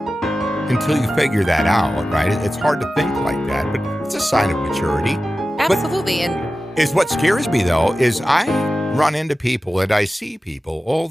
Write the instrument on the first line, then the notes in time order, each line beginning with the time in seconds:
upright piano
0.06 A#4 A#5
0.22 G#1 G#2 C5 C6
0.40 C#5 C#6
0.56 D#3 G#3 C4
0.75 D#5 D#6
0.90 D#1 D#2
1.09 F5 F6
1.24 D#3 G#3 C4
1.44 G5 G6
1.58 G#1 G#2 F5 F6
1.93 F#3 G#3 C4
2.12 D#5 D#6
2.27 D#1 D#2
2.61 F#3 G#3 C4 F5 F6
2.81 D#5 D#6
2.96 C#2 C#3 G#4 G#5
3.16 A#4 A#5
3.31 F3 G#3 C#4
3.50 C5 C6
3.65 G#1 G#2
3.85 C#5 C#6
3.99 F3 G#3 C#4
4.20 D#5 D#6
4.34 C#2 C#3 C#5 C#6
4.53 C5 C6
4.69 E3 G#3 C#4 A#4 A#5
4.88 G#4 G#5
5.03 G#1 G#2
5.23 G4 G5
5.37 E3 G#3 C#4 G#4 G#5
5.58 A#4 A#5
5.71 D#1 D#2 G#4 G#5
6.06 D#3 A#3 C#4
6.26 G4 G5
6.42 A#1 A#2
6.76 D#3 A#3 C#4 G#4 G#5
6.96 A#4 A#5
7.10 D#1 D#2 G4 G5
7.45 D#3 A#3 C#4 F4 F5
7.80 A#1 A#2 G4 G5
8.15 D#3 A#3 C#4
8.47 G#2 D#3 C4 D#4 G#4 C5 G#5